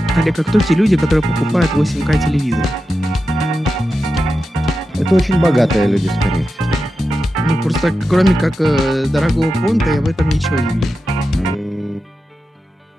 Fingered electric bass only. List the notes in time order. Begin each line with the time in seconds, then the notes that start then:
0.09 A#1
0.48 A#1
0.86 D2
1.24 A#1
1.37 A#2
1.75 G#2
1.88 C#2
2.00 D2
2.13 D#2
2.52 D#2
2.90 F#2
3.28 D#2
3.41 D#3
3.79 A#2
3.92 C#2
4.05 D2
4.18 D#2
4.56 D#2
4.94 F#2
5.33 D#2
5.45 D#3
5.84 A#2
5.97 G#1
6.10 A1
6.22 A#1
6.60 A#1
6.99 D2
7.38 A#1
7.50 A#2
7.89 G#2
8.01 G#1
8.14 A1
8.27 A#1
8.65 A#1
9.04 D2
9.30 A#2
9.54 A#2
9.68 G#2
9.80 A#2
9.94 A#1
10.19 F1
10.31 F#1
10.70 A#1
11.08 C#2
11.34 F#2